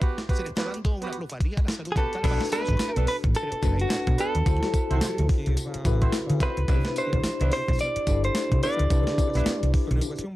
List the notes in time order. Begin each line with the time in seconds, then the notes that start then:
0.01 B3 F#4 G4 B4, kick, closed hi-hat
0.18 snare, closed hi-hat
0.29 B3 F#4 G4 B4, kick, closed hi-hat
0.46 closed hi-hat
0.57 B3 F#4 G4 B4, snare, closed hi-hat
0.74 closed hi-hat
0.85 kick, closed hi-hat
1.01 B3 F#4 G4 B4, closed hi-hat
1.13 closed hi-hat
1.29 closed hi-hat
1.40 kick, closed hi-hat
1.57 kick, closed hi-hat
1.68 snare, closed hi-hat
1.85 closed hi-hat
1.92 F#4 G4 G#4
1.96 B3 A4 B4, kick, closed hi-hat
2.13 closed hi-hat
2.23 B1 B3 D4 F#4 A4 B4, kick, closed hi-hat, crash, tambourine
2.41 snare, closed hi-hat
2.51 B3 D4 A4 B4, closed hi-hat, tambourine
2.69 A1, kick, closed hi-hat
2.79 snare, closed hi-hat, tambourine
2.95 B1 B3 D4 A4 B4, closed hi-hat
3.07 B4, open hi-hat
3.24 A1, kick, closed hi-hat
3.35 A4, closed hi-hat, tambourine
3.52 muted fingered electric bass stroke, closed hi-hat
3.62 F#1 D4 F#4 A4 B4, kick, closed hi-hat, tambourine
3.79 F#4, closed hi-hat
3.90 snare, closed hi-hat, tambourine
4.07 B2, kick, closed hi-hat
4.18 B3 D4 A4 B4, closed hi-hat, tambourine
4.35 D#2, closed hi-hat
4.46 D2 E4 F#4 A4 C5, kick, closed hi-hat, tambourine
4.63 snare, closed hi-hat
4.74 kick, closed hi-hat, tambourine
4.90 C2 C4 E4 F#4 C5, closed hi-hat
5.01 snare, closed hi-hat, tambourine
5.18 D2, closed hi-hat
5.29 kick, open hi-hat
5.46 C2, closed hi-hat
5.57 closed hi-hat, tambourine
5.74 muted fingered electric bass stroke, closed hi-hat
5.85 A1 E4 F#4 A4 B4, kick, closed hi-hat, tambourine
6.01 C4 E4 F#4 C5, kick, closed hi-hat
6.12 snare, closed hi-hat, tambourine
6.29 D3, closed hi-hat
6.40 C4 E4 F#4 B4 C5, kick, closed hi-hat, tambourine
6.57 C#2, closed hi-hat
6.68 C2 B3 D4 E4 G4 B4 C5, kick, closed hi-hat, tambourine
6.85 snare, closed hi-hat
6.96 B3 D4 E4 B4 C5, closed hi-hat, tambourine
7.13 B1, kick, closed hi-hat
7.24 muted fingered electric bass stroke, snare, closed hi-hat, tambourine
7.40 C2 B3 D4 E4 B4, closed hi-hat
7.52 C5, open hi-hat
7.68 B1, kick, closed hi-hat
7.79 D5, closed hi-hat, tambourine
7.96 muted fingered electric bass stroke, closed hi-hat
8.07 G1 D4 E4 G4 A4, kick, closed hi-hat, tambourine
8.24 C5, closed hi-hat
8.35 snare, closed hi-hat, tambourine
8.52 C3, kick, closed hi-hat
8.63 B3 D4 E4 B4 D5, closed hi-hat, tambourine
8.79 C#2, closed hi-hat
8.90 C2 D4 E4 G4 B4, kick, closed hi-hat, tambourine
9.07 snare, closed hi-hat
9.18 kick, closed hi-hat, tambourine
9.35 B1 B3 D4 E4 B4, closed hi-hat
9.46 snare, closed hi-hat, tambourine
9.63 C2, closed hi-hat
9.74 kick, open hi-hat
9.91 B1, closed hi-hat
10.01 closed hi-hat, tambourine
10.19 muted fingered electric bass stroke, closed hi-hat